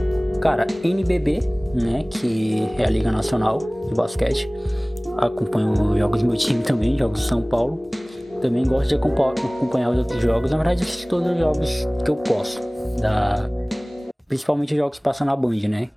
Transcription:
Already playing: sub bass F#1, vibraphone F#3 F#4 G#4 A#4 F5, ambient pad F#3 G#3 F#4, nylon-string guitar F#4
0.00 vibraphone D#5
0.34 shaker
0.69 snare, closed hi-hat
1.03 kick, closed hi-hat, shaker
1.27 sub bass F1
1.40 kick, closed hi-hat
1.80 closed hi-hat, shaker
2.15 snare, closed hi-hat
2.48 vibraphone F#3 F#4 G#4 A#4 F#5, shaker
2.72 sub bass F1
2.84 vibraphone F#3 F#4 G#4 A#4, kick, closed hi-hat
2.89 nylon-string guitar F#4
3.21 vibraphone F#3 F#4 G#4 A#4 F5, nylon-string guitar G#4
3.60 nylon-string guitar A#4, closed hi-hat
3.95 closed hi-hat
4.15 kick
4.31 nylon-string guitar G#4, closed hi-hat
4.65 kick, closed hi-hat
5.04 nylon-string guitar F#4, closed hi-hat
5.37 vibraphone F#3 F#4 G#4 A#4 F5
5.73 vibraphone F#3 F4 G#4 A#4 F5, kick, closed hi-hat
5.78 nylon-string guitar F4
6.09 vibraphone F#3 F4 G#4 A#4 D#5
6.32 nylon-string guitar D#4
6.48 nylon-string guitar D#4, snare, closed hi-hat
6.81 kick, closed hi-hat
7.18 kick, closed hi-hat
7.58 closed hi-hat
7.93 snare, closed hi-hat
8.26 vibraphone F#3 F#4 G#4 A#4 F5
8.63 sub bass B1, vibraphone B3 F#4 A#4 C#5 D#5, nylon-string guitar F#4, kick, closed hi-hat
8.99 vibraphone B3 F#4 A#4 C#5 E5, nylon-string guitar G#4
9.09 vibraphone F5
9.37 nylon-string guitar A#4, snare, closed hi-hat
9.73 closed hi-hat
9.94 sub bass A#1, kick
10.09 nylon-string guitar B4, closed hi-hat
10.44 kick, closed hi-hat
10.82 snare, closed hi-hat
11.16 vibraphone B3 F#4 B4 C#5 F#5
11.39 sub bass A#1
11.51 sub bass B1, vibraphone B3 F#4 B4 C#5 D#5, closed hi-hat
11.88 vibraphone B3 F#4 B4 C#5 F5
12.26 snare, closed hi-hat
12.62 closed hi-hat
12.84 sub bass A#1
12.98 closed hi-hat
13.36 closed hi-hat
13.71 snare, closed hi-hat
14.04 vibraphone B3 F#4 A#4 C#5 F5

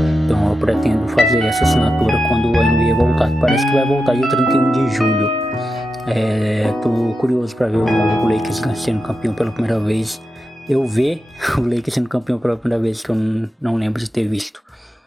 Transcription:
Already playing: fretless electric bass D#2, felt piano D#3
0.73 felt piano C#4 D#4 F#4
1.19 pedal steel guitar E5
1.41 pedal steel guitar F#5
1.62 fretless electric bass D#2, felt piano C#4 D#4 F#4
2.09 pedal steel guitar G#5
2.54 fretless electric bass D#2, pedal steel guitar A5
3.00 fretless electric bass D#2
3.48 felt piano C#3, pedal steel guitar G#5
4.23 pedal steel guitar E5
4.46 felt piano B3 C#4 E4
5.01 pedal steel guitar D#5
5.53 felt piano B2
6.64 felt piano B3 D#4 F#4
7.74 felt piano E2
7.79 felt piano B2
7.85 felt piano G#3, pedal steel guitar G#5
7.90 felt piano E4
7.94 felt piano B4
7.99 felt piano D#5

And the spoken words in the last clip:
Então eu pretendo fazer essa assinatura quando a NBA voltar. Parece que vai voltar dia 31 de julho. É, tô curioso para ver o Lakers sendo campeão pela primeira vez. Eu ver o Lakers sendo campeão pela primeira vez que eu não, não lembro de ter visto.